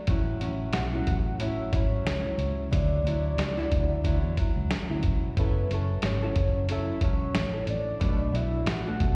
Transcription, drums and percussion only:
0.07 kick, closed hi-hat
0.41 closed hi-hat
0.73 snare, closed hi-hat
1.07 kick, closed hi-hat
1.40 closed hi-hat
1.73 kick, closed hi-hat
2.07 snare, closed hi-hat
2.39 closed hi-hat
2.73 kick, closed hi-hat
3.07 closed hi-hat
3.38 snare, closed hi-hat
3.59 snare
3.72 kick, closed hi-hat
4.04 kick, closed hi-hat
4.37 kick, closed hi-hat
4.71 snare, closed hi-hat
5.03 kick, closed hi-hat
5.37 kick, closed hi-hat
5.71 closed hi-hat
6.02 snare, closed hi-hat
6.36 kick, closed hi-hat
6.69 closed hi-hat
7.01 kick, closed hi-hat
7.35 snare, closed hi-hat
7.67 closed hi-hat
8.01 kick, closed hi-hat
8.35 closed hi-hat
8.66 snare, closed hi-hat
9.00 kick, closed hi-hat

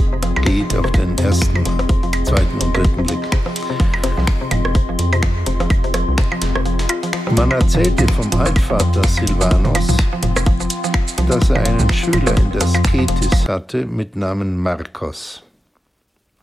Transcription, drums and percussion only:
0.23 closed hi-hat, percussion blips
0.36 snare, percussion blips
0.46 finger snap, kick, snare, closed hi-hat
0.70 closed hi-hat, mid tom
0.84 cross-stick
0.94 kick, closed hi-hat, percussion blips
1.18 closed hi-hat
1.32 closed hi-hat
1.42 finger snap, kick, snare, closed hi-hat
1.55 percussion blips
1.65 closed hi-hat
1.79 closed hi-hat, percussion blips
1.89 kick, closed hi-hat
2.03 closed hi-hat
2.13 closed hi-hat, percussion blips
2.37 finger snap, kick, snare, closed hi-hat
2.61 closed hi-hat
2.75 cross-stick, percussion blips
2.85 kick, closed hi-hat
3.08 closed hi-hat
3.22 snare
3.32 finger snap, kick, snare, closed hi-hat, percussion blips
3.46 snare, percussion blips
3.56 closed hi-hat
3.80 kick, closed hi-hat
3.94 percussion blips
4.04 closed hi-hat, percussion blips
4.17 snare
4.27 finger snap, kick, snare, closed hi-hat
4.51 closed hi-hat, mid tom, percussion blips
4.65 cross-stick
4.75 kick, closed hi-hat
4.99 closed hi-hat
5.13 closed hi-hat, percussion blips
5.23 finger snap, kick, snare, closed hi-hat
5.46 closed hi-hat
5.60 closed hi-hat, percussion blips
5.70 kick, closed hi-hat, percussion blips
5.84 closed hi-hat
5.94 cross-stick, closed hi-hat, percussion blips
6.18 finger snap, kick, snare, closed hi-hat
6.32 percussion blips
6.42 snare, closed hi-hat
6.55 cross-stick
6.66 closed hi-hat
6.79 snare, closed hi-hat
6.89 closed hi-hat, percussion blips
7.03 closed hi-hat
7.13 finger snap, snare, closed hi-hat
7.27 snare, percussion blips
7.37 closed hi-hat
7.51 percussion blips
7.61 kick, closed hi-hat
7.75 mid tom
7.85 closed hi-hat
7.98 snare, mid tom, percussion blips, shaker
8.08 finger snap, kick, snare, closed hi-hat
8.22 shaker
8.32 closed hi-hat, mid tom
8.46 cross-stick, percussion blips, shaker
8.56 kick, closed hi-hat, percussion blips
8.80 closed hi-hat, percussion blips, shaker
8.94 closed hi-hat
9.04 finger snap, kick, snare, closed hi-hat, shaker
9.17 percussion blips
9.27 closed hi-hat
9.41 closed hi-hat, shaker
9.51 kick, closed hi-hat
9.65 closed hi-hat, mid tom
9.75 closed hi-hat, percussion blips
9.89 mid tom, shaker
9.99 finger snap, kick, snare, closed hi-hat
10.23 closed hi-hat, mid tom
10.36 cross-stick, percussion blips, shaker
10.46 kick, closed hi-hat
10.60 shaker
10.70 closed hi-hat, shaker
10.84 snare, shaker
10.94 finger snap, kick, snare, closed hi-hat, percussion blips
11.08 snare, shaker
11.18 closed hi-hat
11.32 shaker
11.42 kick, closed hi-hat
11.55 mid tom, percussion blips
11.65 closed hi-hat
11.79 snare, mid tom, shaker
11.89 finger snap, kick, snare, closed hi-hat
12.03 shaker
12.13 closed hi-hat, mid tom, percussion blips
12.27 cross-stick, percussion blips, shaker
12.37 kick, closed hi-hat
12.61 closed hi-hat, percussion blips, shaker
12.74 closed hi-hat, percussion blips
12.84 finger snap, kick, snare, closed hi-hat, shaker
13.08 closed hi-hat
13.22 closed hi-hat, shaker
13.32 kick, closed hi-hat, percussion blips

